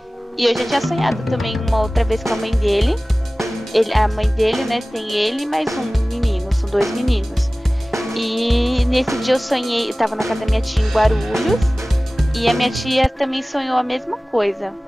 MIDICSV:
0, 0, Header, 1, 2, 480
1, 0, Start_track
1, 0, Tempo, 568182
1, 1420, Time_signature, 4, 2, 24, 8
1, 11031, End_track
2, 0, Start_track
2, 0, Title_t, "Drums"
2, 466, Note_on_c, 9, 38, 50
2, 551, Note_off_c, 9, 38, 0
2, 593, Note_on_c, 9, 38, 42
2, 678, Note_off_c, 9, 38, 0
2, 706, Note_on_c, 9, 48, 74
2, 790, Note_off_c, 9, 48, 0
2, 828, Note_on_c, 9, 48, 62
2, 913, Note_off_c, 9, 48, 0
2, 942, Note_on_c, 9, 47, 82
2, 1026, Note_off_c, 9, 47, 0
2, 1071, Note_on_c, 9, 45, 72
2, 1156, Note_off_c, 9, 45, 0
2, 1181, Note_on_c, 9, 43, 99
2, 1266, Note_off_c, 9, 43, 0
2, 1307, Note_on_c, 9, 43, 80
2, 1392, Note_off_c, 9, 43, 0
2, 1417, Note_on_c, 9, 42, 87
2, 1420, Note_on_c, 9, 36, 97
2, 1501, Note_off_c, 9, 42, 0
2, 1504, Note_off_c, 9, 36, 0
2, 1551, Note_on_c, 9, 42, 31
2, 1635, Note_off_c, 9, 42, 0
2, 1655, Note_on_c, 9, 36, 84
2, 1656, Note_on_c, 9, 42, 66
2, 1740, Note_off_c, 9, 36, 0
2, 1740, Note_off_c, 9, 42, 0
2, 1786, Note_on_c, 9, 42, 45
2, 1870, Note_off_c, 9, 42, 0
2, 1905, Note_on_c, 9, 38, 96
2, 1989, Note_off_c, 9, 38, 0
2, 2021, Note_on_c, 9, 42, 48
2, 2106, Note_off_c, 9, 42, 0
2, 2137, Note_on_c, 9, 36, 82
2, 2137, Note_on_c, 9, 42, 53
2, 2221, Note_off_c, 9, 36, 0
2, 2222, Note_off_c, 9, 42, 0
2, 2264, Note_on_c, 9, 42, 47
2, 2349, Note_off_c, 9, 42, 0
2, 2372, Note_on_c, 9, 42, 72
2, 2379, Note_on_c, 9, 36, 81
2, 2457, Note_off_c, 9, 42, 0
2, 2464, Note_off_c, 9, 36, 0
2, 2508, Note_on_c, 9, 42, 43
2, 2592, Note_off_c, 9, 42, 0
2, 2613, Note_on_c, 9, 42, 63
2, 2620, Note_on_c, 9, 36, 87
2, 2698, Note_off_c, 9, 42, 0
2, 2705, Note_off_c, 9, 36, 0
2, 2745, Note_on_c, 9, 42, 50
2, 2830, Note_off_c, 9, 42, 0
2, 2869, Note_on_c, 9, 38, 109
2, 2953, Note_off_c, 9, 38, 0
2, 2994, Note_on_c, 9, 42, 43
2, 3079, Note_off_c, 9, 42, 0
2, 3097, Note_on_c, 9, 42, 71
2, 3182, Note_off_c, 9, 42, 0
2, 3228, Note_on_c, 9, 42, 46
2, 3313, Note_off_c, 9, 42, 0
2, 3339, Note_on_c, 9, 36, 111
2, 3342, Note_on_c, 9, 42, 79
2, 3424, Note_off_c, 9, 36, 0
2, 3426, Note_off_c, 9, 42, 0
2, 3470, Note_on_c, 9, 42, 35
2, 3554, Note_off_c, 9, 42, 0
2, 3577, Note_on_c, 9, 36, 83
2, 3578, Note_on_c, 9, 42, 65
2, 3661, Note_off_c, 9, 36, 0
2, 3662, Note_off_c, 9, 42, 0
2, 3710, Note_on_c, 9, 42, 45
2, 3794, Note_off_c, 9, 42, 0
2, 3827, Note_on_c, 9, 38, 110
2, 3912, Note_off_c, 9, 38, 0
2, 3951, Note_on_c, 9, 42, 51
2, 4035, Note_off_c, 9, 42, 0
2, 4062, Note_on_c, 9, 42, 55
2, 4147, Note_off_c, 9, 42, 0
2, 4188, Note_on_c, 9, 42, 50
2, 4272, Note_off_c, 9, 42, 0
2, 4302, Note_on_c, 9, 42, 77
2, 4387, Note_off_c, 9, 42, 0
2, 4437, Note_on_c, 9, 42, 46
2, 4522, Note_off_c, 9, 42, 0
2, 4548, Note_on_c, 9, 42, 66
2, 4632, Note_off_c, 9, 42, 0
2, 4670, Note_on_c, 9, 42, 49
2, 4754, Note_off_c, 9, 42, 0
2, 4790, Note_on_c, 9, 38, 101
2, 4874, Note_off_c, 9, 38, 0
2, 4915, Note_on_c, 9, 42, 37
2, 5000, Note_off_c, 9, 42, 0
2, 5023, Note_on_c, 9, 36, 87
2, 5026, Note_on_c, 9, 42, 76
2, 5108, Note_off_c, 9, 36, 0
2, 5111, Note_off_c, 9, 42, 0
2, 5156, Note_on_c, 9, 42, 46
2, 5241, Note_off_c, 9, 42, 0
2, 5265, Note_on_c, 9, 36, 107
2, 5266, Note_on_c, 9, 42, 87
2, 5350, Note_off_c, 9, 36, 0
2, 5351, Note_off_c, 9, 42, 0
2, 5400, Note_on_c, 9, 42, 35
2, 5485, Note_off_c, 9, 42, 0
2, 5503, Note_on_c, 9, 36, 87
2, 5507, Note_on_c, 9, 42, 66
2, 5588, Note_off_c, 9, 36, 0
2, 5591, Note_off_c, 9, 42, 0
2, 5634, Note_on_c, 9, 42, 40
2, 5718, Note_off_c, 9, 42, 0
2, 5750, Note_on_c, 9, 38, 105
2, 5835, Note_off_c, 9, 38, 0
2, 5871, Note_on_c, 9, 42, 57
2, 5955, Note_off_c, 9, 42, 0
2, 5978, Note_on_c, 9, 42, 54
2, 5981, Note_on_c, 9, 36, 87
2, 6062, Note_off_c, 9, 42, 0
2, 6066, Note_off_c, 9, 36, 0
2, 6111, Note_on_c, 9, 42, 46
2, 6196, Note_off_c, 9, 42, 0
2, 6222, Note_on_c, 9, 42, 79
2, 6227, Note_on_c, 9, 36, 80
2, 6307, Note_off_c, 9, 42, 0
2, 6312, Note_off_c, 9, 36, 0
2, 6356, Note_on_c, 9, 42, 43
2, 6440, Note_off_c, 9, 42, 0
2, 6463, Note_on_c, 9, 42, 67
2, 6467, Note_on_c, 9, 36, 92
2, 6548, Note_off_c, 9, 42, 0
2, 6552, Note_off_c, 9, 36, 0
2, 6590, Note_on_c, 9, 42, 51
2, 6674, Note_off_c, 9, 42, 0
2, 6702, Note_on_c, 9, 38, 107
2, 6787, Note_off_c, 9, 38, 0
2, 6831, Note_on_c, 9, 42, 42
2, 6832, Note_on_c, 9, 38, 29
2, 6916, Note_off_c, 9, 38, 0
2, 6916, Note_off_c, 9, 42, 0
2, 6944, Note_on_c, 9, 42, 72
2, 7028, Note_off_c, 9, 42, 0
2, 7071, Note_on_c, 9, 42, 48
2, 7155, Note_off_c, 9, 42, 0
2, 7183, Note_on_c, 9, 36, 95
2, 7184, Note_on_c, 9, 42, 87
2, 7268, Note_off_c, 9, 36, 0
2, 7269, Note_off_c, 9, 42, 0
2, 7314, Note_on_c, 9, 42, 35
2, 7399, Note_off_c, 9, 42, 0
2, 7421, Note_on_c, 9, 36, 89
2, 7426, Note_on_c, 9, 42, 68
2, 7505, Note_off_c, 9, 36, 0
2, 7511, Note_off_c, 9, 42, 0
2, 7555, Note_on_c, 9, 42, 46
2, 7639, Note_off_c, 9, 42, 0
2, 7668, Note_on_c, 9, 38, 100
2, 7753, Note_off_c, 9, 38, 0
2, 7786, Note_on_c, 9, 42, 50
2, 7871, Note_off_c, 9, 42, 0
2, 7896, Note_on_c, 9, 42, 57
2, 7981, Note_off_c, 9, 42, 0
2, 8025, Note_on_c, 9, 42, 50
2, 8110, Note_off_c, 9, 42, 0
2, 8135, Note_on_c, 9, 42, 84
2, 8219, Note_off_c, 9, 42, 0
2, 8269, Note_on_c, 9, 42, 51
2, 8354, Note_off_c, 9, 42, 0
2, 8374, Note_on_c, 9, 42, 63
2, 8459, Note_off_c, 9, 42, 0
2, 8504, Note_on_c, 9, 42, 49
2, 8589, Note_off_c, 9, 42, 0
2, 8618, Note_on_c, 9, 38, 108
2, 8702, Note_off_c, 9, 38, 0
2, 8746, Note_on_c, 9, 42, 43
2, 8830, Note_off_c, 9, 42, 0
2, 8855, Note_on_c, 9, 42, 76
2, 8857, Note_on_c, 9, 36, 82
2, 8940, Note_off_c, 9, 42, 0
2, 8941, Note_off_c, 9, 36, 0
2, 8983, Note_on_c, 9, 42, 51
2, 9067, Note_off_c, 9, 42, 0
2, 9097, Note_on_c, 9, 36, 111
2, 9097, Note_on_c, 9, 49, 99
2, 9181, Note_off_c, 9, 36, 0
2, 9182, Note_off_c, 9, 49, 0
2, 9226, Note_on_c, 9, 42, 38
2, 9310, Note_off_c, 9, 42, 0
2, 9334, Note_on_c, 9, 36, 94
2, 9334, Note_on_c, 9, 42, 72
2, 9336, Note_on_c, 9, 63, 81
2, 9418, Note_off_c, 9, 36, 0
2, 9419, Note_off_c, 9, 42, 0
2, 9420, Note_off_c, 9, 63, 0
2, 9466, Note_on_c, 9, 42, 44
2, 9550, Note_off_c, 9, 42, 0
2, 9583, Note_on_c, 9, 38, 113
2, 9668, Note_off_c, 9, 38, 0
2, 9701, Note_on_c, 9, 62, 37
2, 9701, Note_on_c, 9, 64, 83
2, 9705, Note_on_c, 9, 42, 59
2, 9786, Note_off_c, 9, 62, 0
2, 9786, Note_off_c, 9, 64, 0
2, 9789, Note_off_c, 9, 42, 0
2, 9816, Note_on_c, 9, 36, 88
2, 9816, Note_on_c, 9, 42, 61
2, 9900, Note_off_c, 9, 36, 0
2, 9901, Note_off_c, 9, 42, 0
2, 9947, Note_on_c, 9, 38, 29
2, 9947, Note_on_c, 9, 42, 51
2, 10031, Note_off_c, 9, 38, 0
2, 10031, Note_off_c, 9, 42, 0
2, 10055, Note_on_c, 9, 42, 82
2, 10056, Note_on_c, 9, 62, 34
2, 10060, Note_on_c, 9, 36, 75
2, 10139, Note_off_c, 9, 42, 0
2, 10141, Note_off_c, 9, 62, 0
2, 10145, Note_off_c, 9, 36, 0
2, 10189, Note_on_c, 9, 42, 51
2, 10273, Note_off_c, 9, 42, 0
2, 10293, Note_on_c, 9, 63, 76
2, 10295, Note_on_c, 9, 42, 72
2, 10300, Note_on_c, 9, 36, 95
2, 10378, Note_off_c, 9, 63, 0
2, 10380, Note_off_c, 9, 42, 0
2, 10384, Note_off_c, 9, 36, 0
2, 10423, Note_on_c, 9, 42, 55
2, 10508, Note_off_c, 9, 42, 0
2, 10535, Note_on_c, 9, 62, 36
2, 10535, Note_on_c, 9, 63, 79
2, 10537, Note_on_c, 9, 38, 119
2, 10619, Note_off_c, 9, 62, 0
2, 10619, Note_off_c, 9, 63, 0
2, 10621, Note_off_c, 9, 38, 0
2, 10658, Note_on_c, 9, 62, 36
2, 10668, Note_on_c, 9, 42, 43
2, 10742, Note_off_c, 9, 62, 0
2, 10753, Note_off_c, 9, 42, 0
2, 10770, Note_on_c, 9, 64, 68
2, 10772, Note_on_c, 9, 42, 78
2, 10854, Note_off_c, 9, 64, 0
2, 10857, Note_off_c, 9, 42, 0
2, 10901, Note_on_c, 9, 42, 47
2, 10985, Note_off_c, 9, 42, 0
2, 11031, End_track
0, 0, End_of_file